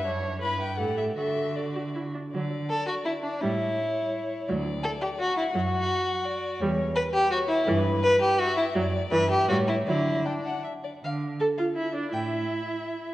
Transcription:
<<
  \new Staff \with { instrumentName = "Violin" } { \time 3/4 \key d \major \tempo 4 = 166 r4 b''8 g''8 fis''8 e''8 | e''4 d''4 r4 | d''2. | cis''2. |
d''2 fis''4~ | fis''2 d''4 | cis''4 b'4 cis''4 | b'2 e''4 |
d''4 e''4 cis''4 | d''4 g''8 fis''8 e''8 d''8 | \key d \minor r4 a''8 f''8 e''8 d''8 | e''2. | }
  \new Staff \with { instrumentName = "Violin" } { \time 3/4 \key d \major d'4 e'4 g'4 | fis'2~ fis'8 r8 | r4 a'8 fis'8 e'8 d'8 | e'2. |
r4 a'8 g'8 fis'8 e'8 | fis'2. | r4 b'8 g'8 fis'8 e'8 | r4 b'8 g'8 fis'8 e'8 |
r4 b'8 g'8 fis'8 e'8 | e'4 d'4 r4 | \key d \minor f''8 r2 r8 | g''8 r2 r8 | }
  \new Staff \with { instrumentName = "Viola" } { \time 3/4 \key d \major cis''4 b'4 a'4 | a'4 a'8 fis'8 e'8 d'8 | fis8 r2 r8 | g8 r2 r8 |
fis8 r2 r8 | fis8 r2 r8 | g8 r2 r8 | e8 r2 r8 |
fis8 r8 e8 r8 g8 r8 | fis8 r2 r8 | \key d \minor r4 a'8 f'8 e'8 d'8 | e'2. | }
  \new Staff \with { instrumentName = "Cello" } { \clef bass \time 3/4 \key d \major fis,4 g,4 a,4 | d2~ d8 r8 | d4 r2 | a,4 r2 |
d,4 r2 | fis,4 r2 | e,4 r2 | g,4 r2 |
fis,4 g,4 a,4 | d4 r2 | \key d \minor d4 r2 | a,4 r2 | }
>>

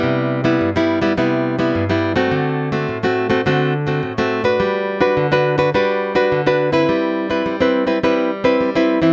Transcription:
\new Staff \with { instrumentName = "Nylon-string guitar" } { \time 4/4 \key c \lydian \tempo 4 = 105 << { <g b e'>8. <g b e'>8 <g b e'>8 <g b e'>16 <g b e'>8. <g b e'>8 <g b e'>8 <a c' fis'>16~ | <a c' fis'>8. <a c' fis'>8 <a c' fis'>8 <a c' fis'>16 <a c' fis'>8 r16 <a c' fis'>8 <a c' fis'>8 <d' fis' b'>16~ | <d' fis' b'>8. <d' fis' b'>8 <d' fis' b'>8 <d' fis' b'>16 <d' fis' b'>8. <d' fis' b'>8 <d' fis' b'>8 <c' e' b'>16~ | <c' e' b'>8. <c' e' b'>8 <c' e' b'>8 <c' e' b'>16 <c' e' b'>8 r16 <c' e' b'>8 <c' e' b'>8 <e c' e'>16 | } \\ { c4 g,4 c4 g,4 | d4 a,4 d4 a,4 | g4 d4 g4 d4 | g4 g4 g4 g4 | } >> }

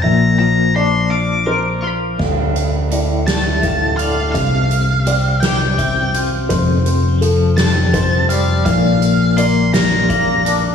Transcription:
<<
  \new Staff \with { instrumentName = "Lead electric guitar" } { \time 6/8 \key d \minor \tempo 4. = 56 bes''8 bes''8 c'''8 d'''4 r8 | r4. a''4 f''8 | f''4. g''4 r8 | r4. a''4 f''8 |
f''4 c'''8 bes''4 r8 | }
  \new Staff \with { instrumentName = "Felt piano" } { \time 6/8 \key d \minor e''4 d''4 c''4 | f''4 d''4 f''4 | f''4 d''4 e''4 | c''4 a'4 c''4 |
f''4 d''4 f''4 | }
  \new Staff \with { instrumentName = "Clean electric guitar" } { \time 6/8 \key d \minor bes,8 f8 d'8 f'8 bes'8 f'8 | d,4 a,8 a8 a,8 d8 | c4 c'8 g'8 c'8 f'8 | f,4 f8 c'8 f8 g8 |
bes,4 bes8 f'8 bes8 d'8 | }
  \new Staff \with { instrumentName = "Fingered electric bass" } { \clef bass \time 6/8 \key d \minor bes,,2. | d,2. | c,2. | f,,2. |
bes,,2. | }
  \new DrumStaff \with { instrumentName = "Drums" } \drummode { \time 6/8 r4. r4. | <cymc bd>8 hh8 hh8 <hh sn>8 <hh bd>8 hh8 | <hh bd>8 hh8 hh8 <hh sn>8 <hh bd>8 hh8 | <hh bd>8 hh8 hh8 <hh sn>8 <hh bd>8 hh8 |
<hh bd>8 hh8 hh8 <hh sn>8 <hh bd>8 hh8 | }
>>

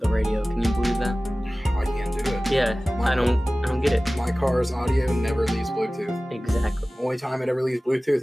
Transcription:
<<
  \new Staff \with { instrumentName = "Nylon-string guitar" } { \time 4/4 \key f \minor \tempo 4 = 149 <bes' bes''>8 <aes' aes''>4 <g' g''>2~ <g' g''>8 | <bes' bes''>8 <aes' aes''>4 <g' g''>4. <f' f''>4 | <bes' bes''>8 <aes' aes''>4 <f' f''>2~ <f' f''>8 | <bes' bes''>8 <aes' aes''>4 <g' g''>4. <f' f''>4 |
f'8 r2. r8 | }
  \new Staff \with { instrumentName = "Analog synth pad" } { \time 4/4 \key f \minor <f c' f'>1~ | <f c' f'>1 | <des c' f'>1~ | <des c' f'>1 |
r1 | }
  \new Staff \with { instrumentName = "Synth pluck" } { \clef bass \time 4/4 \key f \minor f8 aes8 f8 g8 f8 g8 aes4 | f4 f8 g8 f8 g8 g4 | des8 f8 des8 f8 des8 f8 f4 | des8 f8 des8 f8 des8 f8 f4 |
<f g aes c'>8 r2. r8 | }
  \new Staff \with { instrumentName = "808-style bass" } { \clef bass \time 4/4 \key f \minor f,,4. f,,2~ f,,8 | f,,2. c,8. aes,,16 | des,4. des,2~ des,8 | des,2 r2 |
f,,4 r2. | }
  \new DrumStaff \with { instrumentName = "Drums" } \drummode { \time 4/4 <hh bd>8 hh8 hh8 <hc hh bd sn>16 hh16 <hc hh sn>16 hh16 hh8 hh4 | <hh bd>8 hh8 \tuplet 3/2 { hh16 hh16 hh16 <hc hh sn>16 r16 r16 } <hc hh sn>8 hh8 <hh bd>8 hh8 | <hh bd>8 hh8 hh8 <hc hh bd sn>16 hh16 <hc hh sn>16 hh16 hh8 hh4 | <hh bd>8 hho8 hh8 <hc hh sn>8 r4 r4 |
<cymc bd>4 r4 r4 r4 | }
>>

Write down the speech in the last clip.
the radio. Can you believe that? I can't do it. Yeah, My- I don't. I don't get it. My car's audio never leaves Bluetooth. Exactly. The Only time it ever leaves Bluetooth